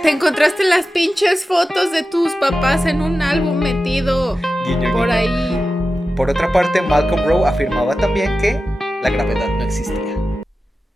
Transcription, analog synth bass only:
2.52 2.85 F1 loud
2.93 3.26 F1 medium
3.33 3.43 D#1 medium
3.61 3.79 F1 medium
3.88 4.22 F1 medium
4.29 4.38 F1 medium
4.70 5.04 F1 loud
5.11 5.44 F1 medium
5.52 5.61 D#1 medium
5.79 5.97 F1 medium
6.06 6.40 F1 loud
6.48 6.56 F1 medium
6.88 7.22 G#1 loud
7.29 7.63 G#1 loud
7.71 7.79 D#1 medium
7.98 8.16 G#1 medium
8.25 8.58 G#1 medium
8.66 8.74 G#1 medium
9.07 9.40 G#1 loud
9.48 9.81 G#1 medium
9.88 9.97 D#1 medium
10.16 10.34 G#1 medium

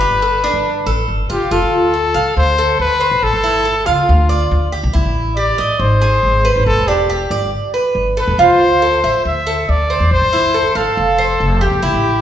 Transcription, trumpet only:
0.00 1.08 B4 medium
1.31 1.54 G4 medium
1.52 2.37 A4 loud
2.38 2.77 C5 loud
2.80 3.25 B4 loud
3.23 3.88 A4 loud
3.87 4.73 F4 medium
5.37 5.81 D5 medium
5.80 6.66 C5 medium
6.66 6.89 A4 loud
6.88 7.53 G4 medium
8.19 8.38 B4 medium
8.41 9.22 C5 loud
9.26 9.71 E5 medium
9.69 10.12 D5 medium
10.13 10.78 C5 loud
10.77 11.65 A4 medium
11.63 12.21 G4 medium

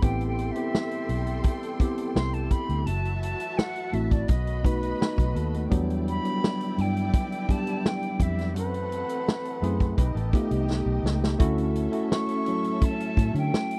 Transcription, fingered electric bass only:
0.03 0.50 A1 loud
1.09 1.40 B1 medium
2.16 2.47 C2 medium
2.69 2.85 D2 medium
2.86 3.34 F#1 loud
3.93 4.25 A1 medium
4.29 4.92 B1 loud
5.18 5.34 B1 medium
5.35 5.67 D#2 medium
5.71 6.18 E2 loud
6.78 7.09 G2 medium
8.20 8.56 F2 medium
8.56 9.03 F#2 loud
9.62 9.93 F#2 medium
9.98 10.13 B1 loud
10.15 10.31 A1 loud
10.51 10.82 C2 medium
10.86 11.02 B1 loud
11.03 11.35 C#2 medium
11.40 11.87 D2 loud
13.17 13.33 A2 loud
13.34 13.50 D3 loud

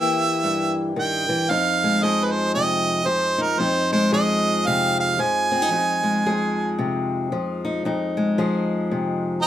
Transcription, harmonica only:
0.00 0.82 E5 medium
0.99 1.51 G5 medium
1.50 2.05 F5 loud
2.03 2.26 D#5 medium
2.24 2.34 B4 medium
2.32 2.54 C5 medium
2.55 3.08 D#5 medium
3.07 3.43 C5 medium
3.42 3.61 A#4 medium
3.60 3.92 C5 medium
3.92 4.12 C5 medium
4.13 4.68 D#5 loud
4.67 4.99 F5 loud
5.00 5.22 F5 medium
5.21 6.80 G#5 loud
9.42 9.46 D#5 medium
9.42 9.46 G5 medium
9.42 9.46 A#5 loud

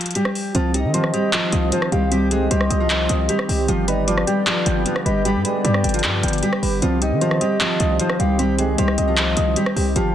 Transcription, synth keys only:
0.55 1.53 C4 loud
0.74 1.72 G4 medium
0.94 1.92 C5 medium
1.14 1.52 D#5 medium
1.53 2.51 D#5 medium
1.92 2.30 G4 medium
2.12 3.10 C4 loud
2.31 3.29 G4 medium
2.51 3.49 C5 medium
2.70 3.08 D#5 medium
3.10 3.68 D#5 medium
3.49 3.67 G4 medium
3.68 4.66 G4 medium
3.88 4.86 B4 medium
4.08 5.06 D5 medium
4.27 4.65 G5 medium
4.66 5.64 G5 medium
5.06 5.44 B4 medium
5.25 6.23 G4 loud
5.45 6.43 B4 medium
5.64 6.63 D5 loud
5.84 6.22 G5 medium
6.23 6.82 G5 medium
6.63 6.82 B4 medium
6.82 7.80 C4 loud
7.02 8.00 G4 medium
7.21 8.19 C5 medium
7.41 7.79 D#5 medium
7.80 8.78 D#5 medium
8.20 8.57 G4 medium
8.39 9.37 C4 loud
8.59 9.57 G4 medium
8.78 9.76 C5 medium
8.98 9.36 D#5 medium
9.37 9.96 D#5 medium
9.76 9.95 G4 medium
9.96 10.15 G4 loud

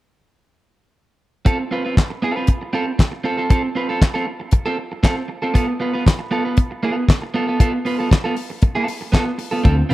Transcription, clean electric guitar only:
1.45 1.63 C4 medium
1.45 1.59 F4 medium
1.45 1.58 A4 medium
1.59 muted clean electric guitar stroke soft
1.71 1.85 C4 medium
1.71 1.84 F4 medium
1.71 1.83 B4 medium
1.85 1.95 C4 soft
1.85 1.96 F4 soft
1.85 1.97 B4 medium
1.96 muted clean electric guitar stroke soft
2.10 muted clean electric guitar stroke soft
2.22 2.36 C4 medium
2.22 2.36 F4 medium
2.22 2.36 A4 medium
2.36 2.49 C4 soft
2.36 2.49 F4 medium
2.36 2.49 B4 medium
2.62 muted clean electric guitar stroke soft
2.73 2.91 C4 medium
2.73 2.87 F4 medium
2.73 2.85 A4 medium
2.87 muted clean electric guitar stroke soft
2.98 muted clean electric guitar stroke soft
3.12 muted clean electric guitar stroke soft
3.24 3.38 C4 medium
3.24 3.37 F4 medium
3.24 3.36 A4 medium
3.37 3.48 C4 medium
3.37 3.49 F4 medium
3.37 3.50 A4 medium
3.50 3.68 C4 medium
3.50 3.63 F4 medium
3.50 3.62 A4 medium
3.63 muted clean electric guitar stroke soft
3.75 3.89 C4 medium
3.75 3.89 F4 medium
3.75 3.89 B4 medium
3.89 4.00 C4 soft
3.89 4.01 F4 soft
3.89 4.01 A4 medium
4.01 muted clean electric guitar stroke soft
4.14 4.25 C4 medium
4.14 4.26 F4 medium
4.14 4.27 A4 medium
4.27 muted clean electric guitar stroke soft
4.40 muted clean electric guitar stroke soft
4.52 muted clean electric guitar stroke soft
4.66 4.77 C4 medium
4.66 4.77 F4 medium
4.66 4.78 A4 medium
4.78 muted clean electric guitar stroke soft
4.92 muted clean electric guitar stroke soft
5.03 5.21 C4 medium
5.03 5.17 F4 medium
5.03 5.15 A4 medium
5.17 muted clean electric guitar stroke soft
5.28 muted clean electric guitar stroke soft
5.42 5.53 C4 soft
5.42 5.54 F4 soft
5.42 5.54 A4 medium
5.54 5.72 B3 medium
5.54 5.68 F4 medium
5.54 5.66 A4 medium
5.68 muted clean electric guitar stroke soft
5.80 5.94 B3 medium
5.80 5.93 F4 medium
5.80 5.92 B4 medium
5.93 6.04 B3 soft
5.93 6.05 F4 medium
5.93 6.06 B4 medium
6.05 muted clean electric guitar stroke soft
6.19 muted clean electric guitar stroke soft
6.31 6.45 B3 medium
6.31 6.44 F4 medium
6.31 6.45 A4 medium
6.45 6.59 B3 soft
6.45 6.58 F4 soft
6.45 6.58 B4 medium
6.71 muted clean electric guitar stroke soft
6.83 7.04 B3 medium
6.83 6.97 F4 medium
6.83 6.95 A4 medium
6.97 muted clean electric guitar stroke soft
7.08 muted clean electric guitar stroke soft
7.22 muted clean electric guitar stroke soft
7.34 7.48 B3 medium
7.34 7.47 F4 medium
7.34 7.46 A4 medium
7.47 7.59 B3 medium
7.47 7.59 F4 medium
7.47 7.60 A4 medium
7.60 7.78 B3 medium
7.60 7.74 F4 medium
7.60 7.72 A4 medium
7.73 muted clean electric guitar stroke soft
7.85 7.99 B3 medium
7.85 7.99 F4 medium
7.85 7.98 B4 medium
7.99 8.10 B3 soft
7.99 8.10 F4 soft
7.99 8.11 A4 medium
8.11 muted clean electric guitar stroke soft
8.24 8.35 B3 medium
8.24 8.36 F4 medium
8.24 8.36 A4 medium
8.36 muted clean electric guitar stroke soft
8.50 muted clean electric guitar stroke soft
8.62 muted clean electric guitar stroke soft
8.75 8.86 B3 medium
8.75 8.87 F4 medium
8.75 8.87 A4 medium
8.88 muted clean electric guitar stroke soft
9.01 muted clean electric guitar stroke soft
9.12 9.31 B3 medium
9.12 9.26 F4 medium
9.12 9.25 A4 medium
9.26 muted clean electric guitar stroke medium
9.38 muted clean electric guitar stroke soft
9.51 9.63 B3 soft
9.51 9.63 F4 medium
9.51 9.64 A4 medium
9.64 9.82 C4 medium
9.64 9.77 F4 medium
9.64 9.76 A4 medium
9.77 muted clean electric guitar stroke soft
9.89 9.93 C4 medium
9.89 9.93 F4 medium

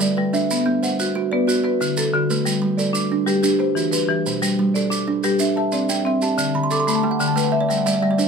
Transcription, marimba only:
0.00 0.17 G3 medium
0.00 0.50 D5 medium
0.00 0.17 E5 medium
0.18 0.50 G3 medium
0.51 0.83 B3 medium
0.83 1.32 F#5 medium
1.00 1.32 F#4 medium
1.32 1.48 B3 medium
1.32 1.63 B4 medium
1.48 1.97 F#4 medium
1.64 2.13 B4 medium
1.81 2.12 D3 medium
1.97 2.46 A4 medium
2.13 2.46 D3 medium
2.45 2.78 G3 medium
2.77 3.27 D5 medium
2.93 3.27 D4 medium
3.26 3.43 G3 medium
3.26 3.42 G4 medium
3.43 3.92 G4 medium
3.59 4.09 C5 medium
3.75 4.07 E3 medium
3.92 4.41 B4 medium
4.08 4.42 E3 medium
4.42 4.75 G3 medium
4.74 5.24 D5 medium
4.90 5.23 D4 medium
5.24 5.40 G3 medium
5.24 5.56 G4 medium
5.40 5.89 E5 medium
5.56 6.06 A5 medium
5.72 6.04 C4 medium
5.89 6.38 G5 medium
6.05 6.38 C4 medium
6.38 6.71 D3 medium
6.71 7.20 A4 medium
6.87 7.20 A3 medium
7.20 7.37 D3 medium
7.36 7.86 B4 medium
7.53 8.02 E5 medium
7.70 8.01 G3 medium
7.86 8.27 D5 medium
8.02 8.27 G3 medium

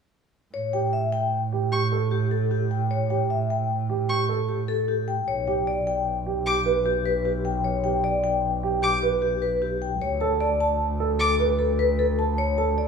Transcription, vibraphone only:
0.54 0.80 C#5 medium
0.73 0.99 G5 soft
0.93 1.19 E5 medium
1.12 1.39 G5 medium
1.72 1.98 G4 medium
2.11 2.37 G4 medium
2.31 2.57 A4 medium
2.51 2.77 G4 medium
2.71 2.97 G5 medium
2.91 3.17 C#5 medium
3.10 3.36 G5 medium
3.30 3.56 E5 soft
3.50 3.76 G5 medium
4.10 4.35 G4 medium
4.49 4.74 G4 medium
4.68 4.94 A4 medium
4.88 5.14 G4 soft
5.08 5.34 G5 medium
5.28 5.53 C#5 medium
5.48 5.73 G5 medium
5.67 5.93 D5 medium
5.87 6.13 G5 medium
6.47 6.72 G4 medium
6.86 7.11 G4 medium
7.06 7.31 B4 medium
7.25 7.51 G4 medium
7.45 7.70 G5 medium
7.65 7.90 C#5 medium
7.84 8.10 G5 medium
8.04 8.30 D5 medium
8.24 8.49 G5 medium
8.82 9.08 G4 medium
9.22 9.48 G4 medium
9.42 9.68 B4 medium
9.62 9.88 G4 medium
9.82 10.07 G5 medium
10.02 10.27 C#5 medium
10.21 10.47 A5 medium
10.41 10.66 D5 medium
10.61 10.86 A5 medium
11.19 11.45 A4 medium
11.59 11.85 A4 medium
11.79 12.05 B4 medium
11.99 12.24 A4 medium
12.19 12.44 A5 medium
12.38 12.64 C#5 medium
12.58 12.84 A5 medium
12.78 12.88 D5 medium

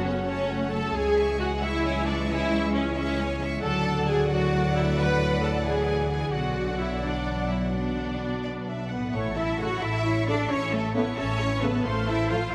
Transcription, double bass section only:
0.00 0.90 F#1 medium
0.95 3.60 C#2 medium
3.64 6.30 D2 medium
6.34 8.89 B1 medium
9.13 9.73 A1 medium
9.82 10.42 A1 medium
10.50 11.10 A1 medium
11.18 11.77 A1 medium
11.85 12.44 A1 medium

